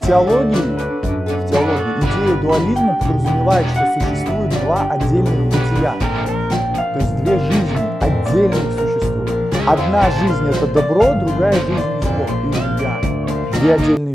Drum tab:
HH |xxxxxxxx|xxxxxxxx|xxxxxxxx|xxxxxxxx|
SD |--o---o-|--o---o-|--o---o-|--o---o-|
BD |o---o---|o---o---|o---o--o|o---o---|

HH |xxxxxxxx|xxxxxxxx|xxxxxxxx|
SD |--o---o-|--o---o-|--o---o-|
BD |o---o---|o---o---|o---o--o|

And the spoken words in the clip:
теологии, в теологии идея дуализма подразумевает, что существует два отдельных бытия. То есть две жизни отдельных существуют. Одна жизнь это добро, другая жизнь и зло, и инь-янь. Две отдельные